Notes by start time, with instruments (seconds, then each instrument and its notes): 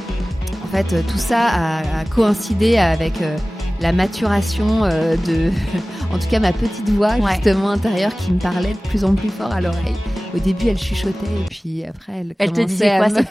Already playing: string section F#3 E4 G#4 B4
0.09 sub bass F#1, overdriven electric guitar F#3, snare, open hi-hat
0.20 snare, open hi-hat
0.31 sub bass F#1, kick, closed hi-hat
0.42 overdriven electric guitar F#3, kick
0.53 snare, closed hi-hat
0.64 snare
0.75 sub bass E2, snare, closed hi-hat
0.85 overdriven electric guitar E3
0.96 sub bass C#2, overdriven electric guitar E3, snare, open hi-hat
1.07 overdriven electric guitar B3, snare, open hi-hat
1.18 sub bass F#1, overdriven electric guitar A3, snare, open hi-hat
1.29 snare, open hi-hat
1.40 overdriven electric guitar F#3, snare, open hi-hat
1.51 sub bass C#2, snare
1.84 sub bass F#1, overdriven electric guitar F#3, string section A4, kick, closed hi-hat
1.95 snare
2.06 sub bass F#1, kick, closed hi-hat
2.17 overdriven electric guitar F#3, snare
2.28 snare, open hi-hat
2.40 snare
2.50 sub bass E2, closed hi-hat
2.61 overdriven electric guitar E3, snare
2.72 sub bass C#2, overdriven electric guitar E3, closed hi-hat
2.83 overdriven electric guitar B3, kick
2.94 overdriven electric guitar A3, closed hi-hat
3.05 sub bass F#1, snare
3.15 overdriven electric guitar F#3, snare, closed hi-hat
3.38 sub bass E1, snare, closed hi-hat
3.59 sub bass F#1, overdriven electric guitar F#3, closed hi-hat
3.81 sub bass F#1, kick, closed hi-hat
3.92 overdriven electric guitar F#3, kick
4.03 snare, closed hi-hat
4.14 snare
4.25 sub bass E2, snare, closed hi-hat
4.36 overdriven electric guitar E3, snare
4.47 sub bass C#2, overdriven electric guitar E3, closed hi-hat
4.58 overdriven electric guitar B3, snare
4.69 overdriven electric guitar A3, closed hi-hat
4.80 sub bass F#1, kick
4.91 overdriven electric guitar F#3, closed hi-hat
5.01 snare
5.12 sub bass E1, snare, open hi-hat
5.18 snare, open hi-hat
5.24 snare, open hi-hat
5.29 snare, open hi-hat
5.34 sub bass F#1, overdriven electric guitar F#3, kick, closed hi-hat
5.46 snare
5.56 sub bass F#1, kick, closed hi-hat
5.67 overdriven electric guitar F#3, snare
5.78 snare, open hi-hat
5.89 snare
6.00 sub bass E2, closed hi-hat
6.11 overdriven electric guitar E3, snare
6.22 sub bass C#2, overdriven electric guitar E3, closed hi-hat
6.33 overdriven electric guitar B3, kick
6.43 overdriven electric guitar A3, closed hi-hat
6.55 sub bass F#1, snare
6.65 overdriven electric guitar F#3, snare, closed hi-hat
6.87 sub bass E1, snare, closed hi-hat
7.09 sub bass F#1, overdriven electric guitar F#3, closed hi-hat
7.31 sub bass F#1, kick, closed hi-hat
7.42 overdriven electric guitar F#3, kick
7.53 snare, closed hi-hat
7.65 snare
7.75 sub bass E2, snare, closed hi-hat
7.86 overdriven electric guitar E3, snare
7.97 overdriven electric guitar E3, closed hi-hat
8.08 overdriven electric guitar B3, snare
8.19 sub bass F#2, overdriven electric guitar F#3, closed hi-hat
8.30 kick
8.41 overdriven electric guitar E3, closed hi-hat
8.52 overdriven electric guitar E3, snare
8.63 sub bass A1, overdriven electric guitar A3, closed hi-hat
8.74 closed hi-hat
8.85 sub bass F#1, overdriven electric guitar F#3, string section C#5, kick, closed hi-hat
8.96 snare
9.07 sub bass F#1, kick, closed hi-hat
9.18 overdriven electric guitar F#3, snare
9.29 snare, open hi-hat
9.40 snare
9.51 sub bass E2, closed hi-hat
9.61 overdriven electric guitar E3, snare
9.72 sub bass C#2, overdriven electric guitar E3, closed hi-hat
9.83 overdriven electric guitar B3, kick
9.94 overdriven electric guitar A3, closed hi-hat
10.05 sub bass F#1, snare
10.16 overdriven electric guitar F#3, snare, closed hi-hat
10.38 sub bass E1, snare, closed hi-hat
10.60 sub bass F#1, overdriven electric guitar F#3, closed hi-hat
10.82 sub bass F#1, kick, closed hi-hat
10.93 overdriven electric guitar F#3, kick
11.03 snare, closed hi-hat
11.15 snare
11.25 sub bass E2, snare, closed hi-hat
11.36 overdriven electric guitar E3, snare